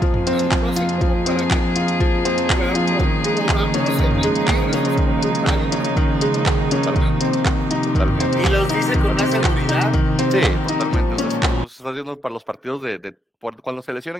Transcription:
Already playing: F2 F3 A#3 C4 D#4 F4 G#4
0.02 F3, kick, closed hi-hat
0.14 mid tom
0.27 C4, closed hi-hat
0.39 closed hi-hat
0.52 F3, kick, clap, closed hi-hat
0.76 F4, closed hi-hat
0.89 closed hi-hat
1.01 F3, kick, closed hi-hat
1.26 C4, closed hi-hat
1.39 closed hi-hat
1.51 F3, kick, clap, closed hi-hat
1.76 F4, closed hi-hat
1.88 closed hi-hat
2.00 F3, kick, closed hi-hat
2.25 C4, closed hi-hat
2.38 closed hi-hat
2.50 F3, kick, clap, closed hi-hat
2.75 F4, closed hi-hat
2.87 closed hi-hat
2.99 C#3 D#3, kick, closed hi-hat
3.24 G#3, closed hi-hat
3.37 closed hi-hat
3.49 D#3, kick, clap, closed hi-hat
3.74 C#4, closed hi-hat
3.86 closed hi-hat
3.99 D#3, kick, closed hi-hat
4.11 mid tom
4.23 G#3, closed hi-hat
4.35 closed hi-hat
4.48 D#3, kick, clap, closed hi-hat
4.73 C#4, closed hi-hat
4.85 closed hi-hat
4.97 D#3, kick, closed hi-hat
5.22 G#3, closed hi-hat
5.35 closed hi-hat
5.47 D#3, kick, clap, closed hi-hat
5.72 C#4, closed hi-hat
5.84 closed hi-hat
5.96 D#3, kick, closed hi-hat
6.21 G#3, closed hi-hat
6.34 closed hi-hat
6.46 D#3, kick, clap, closed hi-hat
6.71 C#4, closed hi-hat
6.83 closed hi-hat
6.96 C3 D#3, kick, closed hi-hat
7.21 C4 G4, closed hi-hat
7.33 closed hi-hat
7.45 D#3, kick, clap, closed hi-hat
7.71 D#4, closed hi-hat
7.83 closed hi-hat
7.95 D#3, kick, closed hi-hat
8.08 mid tom
8.20 C4, closed hi-hat
8.33 closed hi-hat
8.45 D#3, kick, clap, closed hi-hat
8.69 D#4, closed hi-hat
8.82 closed hi-hat
8.94 D#3, kick, closed hi-hat
9.19 C4, closed hi-hat
9.32 closed hi-hat
9.44 D#3, kick, clap, closed hi-hat
9.69 D#4, closed hi-hat
9.81 closed hi-hat
9.94 D#3, kick, closed hi-hat
10.19 C4, closed hi-hat
10.31 closed hi-hat
10.43 D#3, kick, clap, closed hi-hat
10.68 D#4, closed hi-hat
10.81 closed hi-hat
10.93 A#2 D#3 F3, kick, closed hi-hat
10.98 G#3
11.18 C#4, closed hi-hat
11.30 closed hi-hat
11.42 F3 C#4, kick, clap, closed hi-hat
11.58 F4

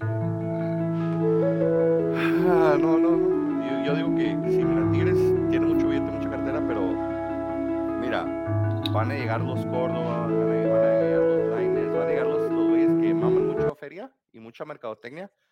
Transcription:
0.01 A2
0.21 E3
0.41 A3
0.60 C#4
0.80 E4
1.00 G#4
1.20 E4 A4
1.40 C#4 C#5
1.60 E4 B4
1.79 C#4
1.99 E4 G#4
2.18 C#4 E4
2.37 E4 F#4
2.56 C#4
2.75 E4
2.93 C#4
3.12 E4 F#4
3.31 D4 G#4
3.50 C#4 E4
3.68 C#4
3.87 E3
4.05 A3 E4
4.25 E3 D4
4.43 A3 F#4
4.61 C#2 E4
4.81 G#2
4.98 B3 F#4
5.17 C#4
5.36 E4
5.55 G#4
5.73 C#4 E4
5.94 C#4
6.13 E4
6.32 C#4
6.51 E4
6.70 C#4
6.90 E4
7.10 C#4
7.29 E4
7.49 C#4
7.68 E4
7.88 G#4
8.06 E4
8.26 C#4
8.46 G#2
8.63 B3
8.82 G#2
9.01 B3
9.19 A2
9.38 E3
9.55 A3
9.74 C#4
9.92 E4
10.11 G#4
10.29 E4 A4
10.47 C#4
10.65 E4 C#5
10.82 C#4
11.01 E4 B4
11.20 C#4
11.38 E4 A4
11.57 C#4 F#4
11.74 E4 G#4
11.94 C#4 B4
12.11 E4 A4
12.32 G#4
12.48 E4
12.68 C#4
12.87 E3
13.05 A3
13.21 E3 F#4
13.39 A3 G#4
13.56 D2 A4

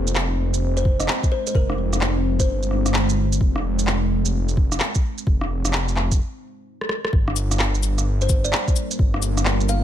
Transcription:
Already playing: F1 G#3 C4 D#4 F4 C5
0.07 shaker
0.15 clap
0.54 shaker
0.77 C5, shaker
0.85 kick
1.00 D#5, cross-stick, shaker
1.08 clap
1.23 kick, shaker
1.32 C5
1.47 C5, shaker
1.55 F1 A#4, kick
1.70 cross-stick
1.93 cross-stick, shaker
2.01 clap
2.39 C5, kick, shaker
2.47 G1
2.63 shaker
2.71 cross-stick
2.86 cross-stick, shaker
2.94 clap
3.09 shaker
3.32 shaker
3.41 F1, kick
3.56 cross-stick
3.79 shaker
3.87 clap
4.25 shaker
4.48 shaker
4.57 kick
4.72 cross-stick, shaker
4.80 clap
4.95 kick, shaker
5.18 shaker
5.27 F1, kick
5.41 cross-stick
5.65 cross-stick, shaker
5.73 clap
5.88 shaker
5.96 clap
6.12 kick, shaker
6.81 cross-stick
6.89 cross-stick
7.05 cross-stick
7.13 G1 G3 A#3 D4 F4 A#4, kick
7.28 cross-stick
7.36 cabasa
7.51 cross-stick, shaker
7.59 clap
7.75 shaker
7.83 cabasa
7.98 cross-stick, shaker
8.21 C5, shaker
8.29 kick, cabasa
8.44 D5, shaker
8.53 clap
8.68 kick, shaker
8.76 cabasa
8.91 shaker
8.99 G1, kick
9.14 cross-stick
9.22 cabasa
9.37 cross-stick, shaker
9.45 clap
9.60 shaker
9.69 F5, cabasa

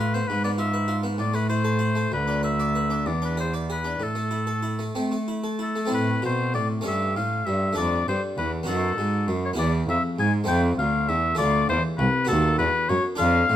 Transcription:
Already playing: A2
0.00 F4 B4
0.14 B3 C5
0.28 G#2 B4
0.44 B3 D5
0.58 F4 E5
0.74 B4
0.88 F4
1.03 B3
1.18 A2 D5
1.34 A3 B4
1.50 E4 C5
1.64 A4
1.79 E4
1.95 A3
2.12 D2 B4
2.27 D4
2.43 B4 E5
2.60 D5
2.75 B4
2.90 D4
3.06 E2 D5
3.22 D4 B4
3.37 G#4 C5
3.54 D5
3.70 G#4 B4
3.84 D4
4.00 A2 A4
4.15 A3
4.31 E4
4.47 A4
4.63 E4
4.79 A3
4.95 A3 C4
5.12 A3
5.28 E4
5.44 A4
5.59 E4 A4
5.76 A3
5.85 A3 C4 E4
5.90 A2
5.94 A2 B4
6.22 B2 C5
6.54 A2 D5
6.81 G2 A3 C#4 A4
6.86 G2 E5
7.16 A2 F5
7.46 G2 E5
7.73 A3 D4 A4
7.77 F2 D5
8.07 G2 C5
8.37 E2 B4
8.63 F#2 B3 D#4 F#4
8.68 F#2 A4
8.97 G#2
9.27 F#2
9.45 C#5
9.53 E2 B3 E4 G#4
9.58 E2 D5
9.88 F2 E5
10.17 G#2 G#5
10.44 A3 C4 A4 G5
10.48 F2
10.79 D2 F5
11.09 E2 E5
11.35 A3 F4 A4 D5
11.39 D2
11.69 E2 C5
11.99 C2 B4
12.25 B3 F#4 A4
12.29 D#2
12.59 E2 B4
12.89 F#2 C#5
13.16 D4 F4 A4 F5
13.20 F2
13.50 A2

